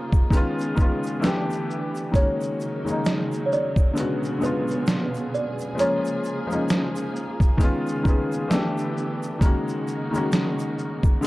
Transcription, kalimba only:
0.00 1.20 C#5 medium
2.15 3.08 C#5 loud
3.06 3.24 D#5 loud
3.46 3.51 C#5 medium
3.53 4.38 D5 medium
4.43 5.36 B4 medium
5.34 5.80 D5 medium
5.80 8.47 C#5 medium

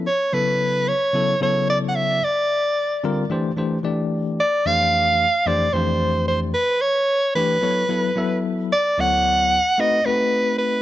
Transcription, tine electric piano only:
0.32 0.92 C#3 medium
0.32 0.92 F#3 medium
0.32 0.92 B3 medium
0.32 0.92 E4 medium
0.32 0.92 A4 medium
1.13 1.33 C#3 medium
1.13 1.34 F#3 medium
1.13 1.34 B3 medium
1.13 1.34 E4 medium
1.13 1.35 A4 medium
1.41 2.20 C#3 medium
1.41 2.20 F#3 medium
1.41 2.20 B3 medium
1.41 2.20 E4 medium
1.41 2.20 A4 medium
3.04 3.23 D3 medium
3.04 3.23 G3 medium
3.04 3.23 C4 medium
3.04 3.24 F4 medium
3.04 3.24 A#4 loud
3.30 3.50 E3 medium
3.30 3.50 A3 medium
3.30 3.50 D4 medium
3.30 3.51 G4 medium
3.30 3.51 C5 medium
3.57 3.77 E3 medium
3.57 3.77 A3 medium
3.57 3.77 D4 medium
3.57 3.78 G4 medium
3.57 3.78 C5 medium
3.83 4.38 E3 medium
3.83 4.38 A3 medium
3.83 4.38 D4 medium
3.83 4.39 G4 medium
3.83 4.39 D5 medium
4.66 5.25 F2 medium
4.66 5.25 E3 medium
4.66 5.25 A3 medium
4.66 5.25 D4 medium
4.66 5.25 G4 medium
4.66 5.25 C5 medium
5.46 5.66 F2 medium
5.46 5.67 E3 medium
5.46 5.67 A3 medium
5.46 5.67 D4 medium
5.46 5.67 G4 medium
5.46 5.67 C5 medium
5.74 6.53 F2 medium
5.74 6.53 E3 medium
5.74 6.53 A3 medium
5.74 6.53 D4 medium
5.74 6.53 G4 medium
5.74 6.54 C5 medium
7.35 7.56 E3 medium
7.35 7.56 A3 medium
7.35 7.56 D4 medium
7.35 7.56 G4 medium
7.35 7.56 B4 medium
7.61 7.82 F#3 medium
7.61 7.82 B3 medium
7.61 7.83 E4 medium
7.61 7.83 A4 medium
7.61 7.83 C#5 medium
7.89 8.09 F#3 medium
7.89 8.10 B3 medium
7.89 8.10 E4 medium
7.89 8.10 A4 medium
7.89 8.10 B4 medium
8.16 8.71 F#3 medium
8.16 8.71 B3 medium
8.16 8.71 E4 medium
8.16 8.72 A4 medium
8.16 8.72 E5 medium
8.98 9.57 D2 medium
8.98 9.58 F#3 medium
8.98 9.58 B3 medium
8.98 9.58 E4 medium
8.98 9.58 A4 medium
8.98 9.58 C#5 medium
9.78 9.99 A3 medium
9.78 9.99 C4 medium
9.78 9.99 D#4 medium
9.78 10.00 F#4 medium
9.78 10.00 B4 medium
10.06 10.81 A3 medium
10.06 10.81 C4 medium
10.06 10.81 D#4 medium
10.06 10.81 F#4 medium
10.06 10.81 B4 medium

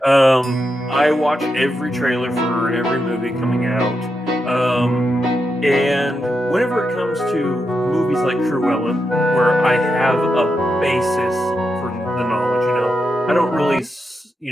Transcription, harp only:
0.44 1.87 B2 soft
0.59 1.56 F#3 soft
0.76 1.39 B3 soft
0.92 1.24 D#4 soft
1.08 2.52 F#4 soft
1.25 1.91 D#4 soft
1.41 1.71 B3 soft
1.57 2.04 F#3 soft
1.73 1.90 B3 soft
1.89 3.31 B2 soft
2.05 2.99 F#3 soft
2.21 2.83 A#3 soft
2.37 2.67 E4 soft
2.53 3.94 F#4 soft
2.68 3.34 E4 soft
2.85 3.15 A#3 soft
3.00 3.46 F#3 soft
3.16 3.34 A#3 soft
3.32 4.74 B2 soft
3.47 4.42 F#3 soft
3.64 4.26 B3 soft
3.79 4.10 D#4 soft
3.95 5.38 F#4 soft
4.11 5.22 D#4 soft
4.27 4.58 B3 soft
4.43 4.90 F#3 soft
4.59 5.06 B3 soft
4.75 6.21 B2 soft
4.91 5.88 F#3 soft
5.07 5.71 B3 soft
5.23 5.55 D#4 soft
5.40 6.71 F#4 soft
5.56 7.19 D#4 soft
5.72 6.05 B3 soft
5.89 7.42 F#3 soft
6.06 6.46 B3 soft
6.22 7.66 B2 soft
6.47 7.90 B3 soft
6.72 8.13 F#4 soft
6.96 8.37 B4 soft
7.20 8.61 D#4 soft
7.43 8.86 F#3 soft
7.67 9.13 B2 soft
7.91 9.34 B3 soft
8.14 10.10 F#4 soft
8.38 9.82 B4 soft
8.62 10.10 D#4 soft
8.87 10.10 F#3 soft
9.11 10.10 D#3 soft
9.35 10.80 B3 soft
9.59 10.10 A4 soft
9.83 10.31 B4 soft
10.08 10.59 E3 soft
10.32 10.59 E4 soft
10.32 11.30 B4 soft
10.57 11.55 F#2 soft
10.82 11.58 B3 soft
11.06 11.80 F#4 soft
11.31 11.58 B4 soft
11.56 12.08 F#2 soft
11.81 12.07 C#4 soft
11.81 12.53 F#4 soft
12.05 13.54 B2 soft
12.30 13.54 B3 soft
12.54 13.79 F#4 soft
12.78 13.54 B4 soft
13.02 13.54 D#4 soft
13.27 13.79 F#3 soft
13.52 13.79 C#3 soft

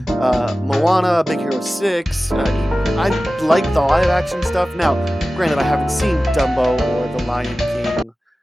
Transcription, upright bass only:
0.08 0.32 A#2 medium
0.32 0.48 A2 medium
0.48 0.72 G2 medium
0.72 1.12 A2 medium
2.06 2.44 F1 medium
2.45 2.83 G1 medium
2.85 3.23 A1 medium
3.24 3.62 A#1 medium
3.64 3.76 C2 medium
3.76 3.89 A#1 soft
3.90 4.02 G#1 medium
4.02 4.26 D2 medium
4.27 muted upright bass stroke soft
4.42 4.81 D#2 medium
4.82 5.20 F2 medium
5.21 5.60 D#2 medium
5.60 5.99 D2 medium
6.00 6.38 C2 medium
6.39 6.78 A#1 medium
6.79 7.18 G1 medium
7.18 7.57 A1 medium
7.59 7.97 A#1 medium
7.98 8.03 C2 medium

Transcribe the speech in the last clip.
uh, Moana, Big Hero Six, uh, I like the live action stuff. Now, granted, I haven't seen Dumbo or The Lion King.